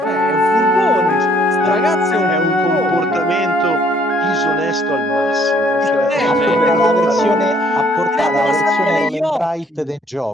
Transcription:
<<
  \new Staff \with { instrumentName = "Flute" } { \time 3/4 \key fis \minor \tempo 4 = 59 a''4 gis''4 fis''4 | eis''4. r8 cis''4 | b''4 a''4 gis''4 | }
  \new Staff \with { instrumentName = "Oboe" } { \time 3/4 \key fis \minor fis''4 gis''8 fis''4. | eis''4 gis''8 gis''4. | fis''8 r8 fis''4 b''4 | }
  \new Staff \with { instrumentName = "Bassoon" } { \time 3/4 \key fis \minor a'4 gis'4 fis'4 | eis'4. r8 cis'4 | b'4 a'4 gis'4 | }
  \new Staff \with { instrumentName = "Clarinet" } { \time 3/4 \key fis \minor cis'8 b8 cis'4 d'8 cis'8~ | cis'2. | cis'8 d'8 cis'8 b8 cis'8 r8 | }
  \new Staff \with { instrumentName = "French horn" } { \clef bass \time 3/4 \key fis \minor fis2. | gis2. | a4. r8 gis4 | }
>>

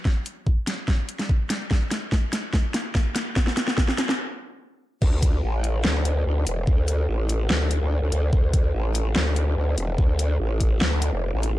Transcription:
<<
  \new Staff \with { instrumentName = "Wobble bass" } { \clef bass \time 4/4 \key d \minor \tempo 4 = 145 r1 | r1 | r1 | d,4 a,,4 d,4 d,8 e,,8 |
d,4 a,,4 d,8. d,8 d,16 d,8 | d,4 a,,4 d,4 d,8 e,,8 | d,4 a,,4 d,8. f,,8 a,,8. | }
  \new DrumStaff \with { instrumentName = "Drums" } \drummode { \time 4/4 <bd sn>8 hh8 bd8 <hh sn>8 <bd sn>8 hh16 <hh sn>16 bd8 <hh sn>8 | <bd sn>8 <hh sn>8 <bd sn>8 <hh sn>8 <bd sn>8 <hh sn>8 <bd sn>8 <hh sn>8 | <bd sn>16 sn16 <hh sn>16 sn16 <bd sn>16 sn16 <hh sn>16 sn16 r4 r4 | <cymc bd>8 <hh bd>8 r8 hh8 sn8 hh8 r8 hh8 |
bd8 hh8 r8 hh8 sn8 hh8 r8 hh8 | bd8 <hh bd>8 r8 hh8 sn8 hh8 r8 hh8 | bd8 hh8 r8 <hh bd>8 sn8 hh8 r8 hh8 | }
>>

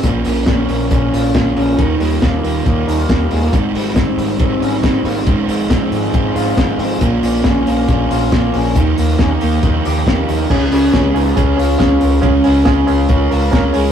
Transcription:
<<
  \new Staff \with { instrumentName = "Reed electric piano" } { \time 4/4 \key des \lydian \tempo 4 = 138 r1 | r1 | r1 | r1 |
r1 | r1 | <des' f' aes'>8 <des' f' g'>8 <des' f' aes'>8 <des' f' aes'>8 <des' f' aes'>8 <des' f' aes'>8 <des' f' aes'>8 <des' f' bes'>8 | <des' f' aes'>8 <des' f' aes'>8 <des' f' aes'>8 <des' f' aes'>8 <des' f' bes'>8 <des' f' bes'>8 <des' f' bes'>8 <des' f' aes'>8 | }
  \new Staff \with { instrumentName = "Overdriven electric guitar" } { \time 4/4 \key des \lydian <bes, f bes des' f'>8 <bes des' f'>8 <f bes des' f'>4 <bes, f bes des' f'>4 <f bes des' f'>4 | <ees g bes f'>8 <g bes f'>8 <ees g bes f'>8 <g bes f'>8 <ees g bes f'>4 <ees g bes f'>4 | <aes, ees g c' ees'>8 <g c' ees'>8 <ees g c' ees'>4 <aes, ees g c' ees'>4 <ees g c' ees'>4 | <aes, des f aes c' f'>8 <f aes c' f'>8 <f aes c' f'>4 <aes, des f aes c' f'>4 <f aes c' f'>4 |
<bes, f bes des' f'>4 <f bes des' f'>8 <bes des' f'>8 <bes, f bes des' f'>4 <f bes des' f'>4 | <ees f bes ees' g'>4 <f bes ees' g'>8 <bes ees' g'>8 <ees f bes ees' g'>4 <f bes ees' g'>4 | <des aes des' f' aes'>8 <des' f' aes'>8 <aes des' f' aes'>4 <des aes des' f' aes'>4 <aes des' f' aes'>4 | <des aes des' f' aes'>8 <des' f' aes'>8 <aes des' f' aes'>4 <des aes des' f' aes'>4 <aes des' f' aes'>8 <des' f' aes'>8 | }
  \new Staff \with { instrumentName = "Clean electric guitar" } { \time 4/4 \key des \lydian bes,8 bes8 des'8 bes8 des'8 f'8 bes8 des'8 | ees8 g8 bes8 g8 bes8 ees'16 f'16 g8 aes16 bes16 | aes,8 g8 c'8 g8 c'8 des'16 ees'16 g8 bes16 c'16 | aes,8 aes8 c'8 aes8 c'8 f'8 aes8 c'8 |
bes,8 bes8 des'8 bes8 des'8 f'8 bes8 des'8 | ees8 bes8 des'16 ees'16 bes8 ees'8 g'8 bes8 ees'8 | des8 des'8 aes8 ees'16 f'16 des'8 f'8 des'8 aes8 | des8 des'8 aes8 f'8 des'8 f'8 des'8 aes8 | }
  \new Staff \with { instrumentName = "Analog synth bass" } { \clef bass \time 4/4 \key des \lydian bes,,8 bes,,8 bes,,8 bes,,8 bes,,8 bes,,8 bes,,8 bes,,8 | ees,8 ees,8 ees,8 ees,8 ees,8 ees,8 ees,8 ees,8 | aes,,8 aes,,8 aes,,8 aes,,8 aes,,8 aes,,8 aes,,8 aes,,8 | aes,,8 aes,,8 aes,,8 aes,,8 aes,,8 aes,,8 aes,,8 aes,,8 |
bes,,8 bes,,8 bes,,8 bes,,8 bes,,8 bes,,8 bes,,8 bes,,8 | ees,8 ees,8 ees,8 ees,8 ees,8 ees,8 ees,8 ees,8 | des,8 des,8 des,8 des,8 des,8 des,8 des,8 des,8 | des,8 des,8 des,8 des,8 des,8 des,8 des,8 des,8 | }
  \new DrumStaff \with { instrumentName = "Drums" } \drummode { \time 4/4 <hh bd>8 hho8 <hh bd sn>8 hho8 <hh bd>8 hho8 <hh bd sn>8 hho8 | <hh bd>8 hho8 <hh bd sn>8 hho8 <hh bd>8 hho8 <hh bd sn>8 hho8 | <hh bd>8 hho8 <hh bd sn>8 hho8 <hh bd>8 hho8 <hh bd sn>8 hho8 | <hh bd>8 hho8 <hh bd sn>8 hho8 <hh bd>8 hho8 <hh bd sn>8 hho8 |
<hh bd>8 hho8 <hh bd sn>8 hho8 <hh bd>8 hho8 <hh bd sn>8 hho8 | <hh bd>8 hho8 <hh bd sn>8 hho8 <hh bd>8 hho8 <hh bd sn>8 hho8 | <cymc bd>8 hho8 <hh bd sn>8 hho8 <hh bd>8 hho8 <hh bd sn>8 hho8 | <hh bd>8 hho8 <hh bd sn>8 hho8 <hh bd>8 hho8 <hh bd sn>8 hho8 | }
>>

